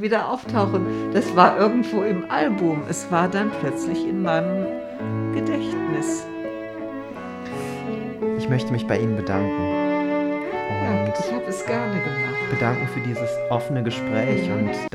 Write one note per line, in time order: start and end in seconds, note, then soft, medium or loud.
0.45 2.72 A2 soft
0.45 1.25 C#4 medium
0.85 1.47 A3 soft
1.23 1.85 E3 soft
1.23 1.63 F#4 soft
1.62 2.40 E4 soft
1.62 2.24 E4 soft
2.01 2.61 E5 soft
2.38 2.77 D4 soft
2.38 2.76 E4 soft
2.76 4.95 G#2 soft
2.76 3.89 C#4 medium
3.13 3.73 D3 soft
3.50 4.10 E3 soft
3.88 4.98 B3 medium
3.88 4.47 E4 soft
4.24 4.84 D5 soft
4.62 4.99 E4 soft
4.98 7.11 A2 soft
4.98 5.72 C#4 medium
5.36 5.93 A3 soft
5.71 6.30 E3 soft
5.71 6.08 F#4 medium
6.07 6.81 E4 soft
6.07 6.66 E4 soft
6.44 7.01 C#5 soft
6.80 7.15 C#4 soft
6.80 7.16 E4 soft
7.16 9.28 F#2 soft
7.16 8.20 B3 medium
7.52 8.08 C#3 soft
7.87 8.44 A3 soft
8.22 8.93 A3 soft
8.22 8.58 A4 soft
8.58 9.17 C#5 soft
8.94 9.33 C#4 medium
8.94 9.32 A4 soft
9.31 11.60 D3 medium
9.31 10.52 D4 medium
9.71 10.36 F#3 soft
10.11 10.75 D4 soft
10.51 11.13 F#4 soft
10.51 11.29 A4 medium
10.90 11.50 D5 soft
11.27 11.64 F#4 medium
11.27 11.65 F#4 soft
11.65 13.86 B2 medium
11.65 13.48 G#4 medium
12.04 12.64 B3 soft
12.41 13.00 F#3 soft
12.79 13.38 F#4 soft
13.16 13.75 D5 soft
13.54 13.91 F#4 soft
13.90 14.88 C3 soft
13.90 14.68 C4 medium
14.28 14.66 G#3 soft
14.66 14.88 G#3 soft
14.66 14.88 D#4 medium
14.66 14.88 F#4 soft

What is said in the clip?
wieder auftauchen. Das war irgendwo im Album. Es war dann plötzlich in meinem Gedächtnis. Ich möchte mich bei Ihnen bedanken. Und ja, ich habe es gerne gemacht. Bedanken für dieses offene Gespräch ja. und